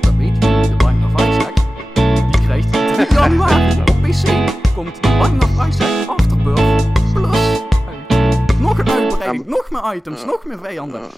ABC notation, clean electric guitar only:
X:1
M:4/4
L:1/16
Q:"Swing 16ths" 1/4=78
K:A
V:1 name="Clean electric guitar"
z2 [A,CEA] z3 [A,CEA] z3 [A,CEA] z3 [A,CEA] z | z2 [G,B,EG] z3 [G,B,EG] z3 [G,B,EG] z3 [G,B,EG] z | z2 [A,CEA] z3 [A,CEA] z3 [A,CEA] z3 [A,CEA] z |]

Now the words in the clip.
Dat weten jullie. The Binding of Isaac. Die krijgt 3 januari op PC. Komt The Binding of Isaac Afterbirth Plus uit. Nog een uitbreiding, Ja, nog meer items, nog meer vijanden.